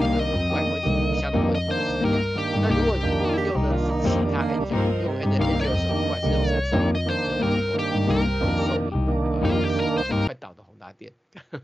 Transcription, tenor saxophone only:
3.37 G4
3.56 D#4
3.72 F4
3.90 D#4
4.06 C4
4.25 G3
4.40 A#3
4.60 G3
4.74 F3
5.07 C3

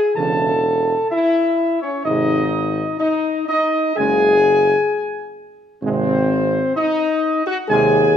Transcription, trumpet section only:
Already playing: G#5
0.16 A5
1.11 E5
1.82 C#5
2.05 D#5
3.00 D#5
3.49 D#5
3.97 G#5
5.84 C5
6.76 D#5
7.48 F#5
7.70 G#5

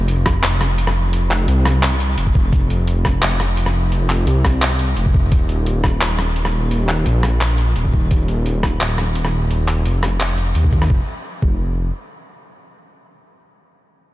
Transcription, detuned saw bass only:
Already playing: F1
0.43 F1
1.48 C2
2.18 F1
2.53 F1
3.22 F1
4.27 C2
4.97 F1
5.32 D#1
6.02 D#1
7.06 A#1
7.76 D#1
8.11 D#1
8.81 D#1
9.85 F1
10.55 D#2
10.90 F1
11.43 F1

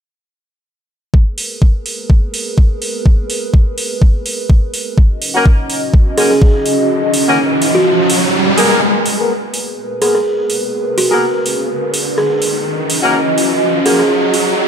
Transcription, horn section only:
5.35 A#3 C#4 F#4 A#4
6.18 A#3 C#4 F#4 A#4
7.27 A#3 C#4 F#4 A#4
8.58 A#3 B3 G#4 A#4
9.19 A#3 B3 G#4 A#4
10.02 A#3 B3 G#4 A#4
11.11 A#3 B3 G#4 A#4
13.03 A#3 C#4 F#4 A#4
13.86 A#3 C#4 F#4 A#4

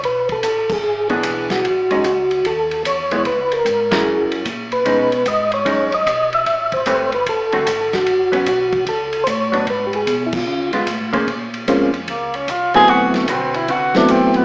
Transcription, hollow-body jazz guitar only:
1.10 E3 B3 D4 G#4
1.91 G#3 C#4 D#4
3.12 G#3 B3 E4
3.91 F#3 C#4 E4 A#4
4.85 G#3 C#4 D#4
5.65 G#3 C#4 D#4
6.87 A3 C4 G4 B4
7.53 D3 A3 C4 F#4
8.32 F#3 B3 C#4
9.52 F#3 B3 D4
10.73 G#3 B3 F4
11.13 A#3 C#4 G#4 C5
11.68 A#3 C#4 G#4 C5
12.74 D3 C4 F#4 B4
13.29 D3 C4 F#4 B4
13.69 D3 C4 F#4 B4

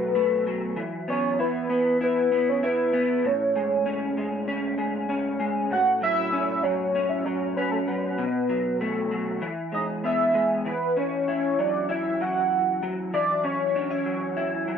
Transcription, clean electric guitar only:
Already playing: B2 F#3 A3
0.15 A3
0.47 F#3
0.76 E3
1.08 B3
1.39 E4
1.70 B3
2.01 E4
2.32 B3
2.63 E4
2.93 B3
3.24 A2
3.55 G#3
3.86 C#4
4.17 G#3
4.48 C#4
4.78 G#3
5.09 C#4
5.40 G#3
5.71 A2
6.01 F#3
6.32 C#4
6.64 F#3
6.95 C#4
7.26 F#3
7.57 C#4
7.88 F#3
8.18 B2
8.49 F#3
8.81 A3
9.11 F#3
9.42 E3
9.72 G#3
10.04 B3
10.34 G#3
10.65 E3
10.97 C#4
11.28 E4
11.59 F#3
11.89 E4
12.21 F#3
12.83 F#3
13.13 E3
13.44 C#4
13.75 D4
13.91 E4
14.06 F#3
14.37 E4
14.68 F#3

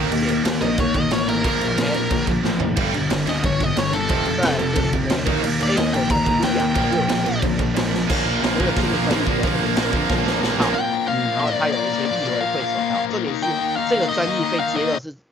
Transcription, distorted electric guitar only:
Already playing: A#3 D#4
0.10 D#3 A#3
0.27 D#3 A#3
0.44 D#3 A#3
0.61 D#3 A#3
0.78 D#3 A#3
0.95 D#3 A#3
1.11 D#3 A#3
1.28 D#3 A#3
1.44 A#2 F3 A#3
1.61 A#2 F3
1.78 A#2 F3
1.95 A#2 F3
2.11 A#2 F3
2.28 A#2 F3
2.45 A#2 F3
2.62 A#2 F3
2.77 G2 D3 G3
2.94 G2 D3
3.10 G2 D3
3.27 G2 D3
3.43 G2 D3
3.60 G2 D3
3.76 G2 D3
3.94 G2 D3
4.10 F2 C3 F3
4.27 F2 C3
4.42 F2 C3
4.59 F2 C3
4.76 F2 C3
4.93 F2 C3
5.11 F2 C3
5.26 D#3 A#3 D#4
5.43 D#3 A#3
5.60 D#3 A#3
5.76 D#3 A#3
5.94 D#3 A#3
6.10 D#3 A#3
6.27 D#3 A#3
6.43 D#3 A#3
6.59 D#3 A#3
6.76 A#2 F3 A#3
6.93 A#2 F3
7.10 A#2 F3
7.26 A#2 F3
7.43 A#2 F3
7.60 A#2 F3
7.76 A#2 F3
7.93 A#2 F3
8.10 A#2 F3 A#3
8.27 A#2 F3 A#3
8.43 A#2 F3 A#3
8.60 A#2 F3 A#3
8.76 A#2 F3 A#3
8.93 A#2 F3 A#3
9.11 A#2 F3 A#3
9.26 A#2 F3 A#3
9.44 A#2 F3 A#3
9.60 A#2 F3 A#3
9.76 A#2 F3 A#3
9.92 A#2 F3 A#3
10.09 A#2 F3 A#3
10.26 A#2 F3 A#3
10.41 A#2 F3 A#3
10.58 A#2 F3 A#3
10.75 A#2 F3 A#3
10.91 A#2 F3 A#3
11.08 A#2 F3 A#3
11.25 A#2 F3 A#3
11.43 A#2 F3 A#3
11.60 A#2 F3 A#3
11.76 A#2 F3 A#3
11.93 A#2 F3 A#3
12.09 A#2 F3 A#3
12.26 A#2 F3 A#3
12.43 A#2 F3 A#3
12.60 A#2 F3 A#3
12.77 A#2 F3 A#3
12.93 A#2 F3 A#3
13.10 A#2 F3 A#3
13.26 D#3 A#3 D#4
13.43 D#3 A#3 D#4
13.59 D#3 A#3 D#4
13.77 D#3 A#3 D#4
13.93 D#3 A#3 D#4
14.10 D#3 A#3 D#4
14.26 D#3 A#3 D#4
14.43 D#3 A#3 D#4
14.60 D#3 A#3 D#4
14.77 D#3 A#3 D#4
14.93 D#3 A#3 D#4

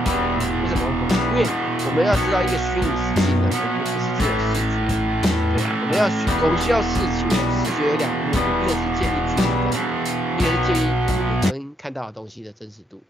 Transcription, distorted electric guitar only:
0.05 E2 B2 E3
1.43 E2 B2 E3
2.12 B2 F#3 B3
3.51 B2 F#3 B3
4.19 A2 E3 A3
5.58 A2 E3 A3
6.27 E2 B2 E3
7.65 E2 B2 E3
8.33 E2 B2 E3
9.72 E2 B2 E3
10.39 B2 F#3 B3

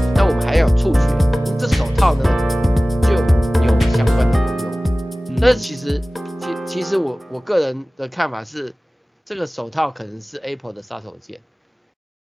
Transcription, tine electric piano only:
Already playing: B2 B3 A#4 C#5 D#5
0.15 A#2 A#3 A4 C5 D5
0.94 D3 A#3 A4 C5 D5
2.24 A#2 A#3 A4 C5 D5
3.02 A#2 A#3 A4 C5 D5
3.55 A#2 A#3 A4 C5 E5
3.63 F5
4.07 A#2 A#3 A4 C5 F5
4.33 F3 C4 G4 G#4 D#5
6.16 F3 C4 G4 G#4 C5
6.42 F3 C4 G4 G#4 C5
6.81 F3 C4 G4 G#4 A#4
7.20 F3 C4 G4 G#4 D#5
7.98 B2 B3 C#4 A#4 C#5
8.06 D#5

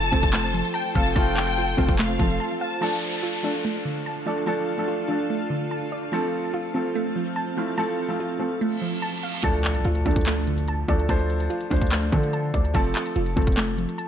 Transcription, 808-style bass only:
Already playing: F1
0.13 F1
0.23 F1
0.95 F1
1.16 F1
1.78 F1
1.89 F1
2.19 F1
9.44 D2
9.75 C2
9.85 D2
10.06 D2
10.89 D2
11.09 D2
11.71 D2
12.12 D3
12.54 D2
12.75 F1
13.16 F1
13.37 F1

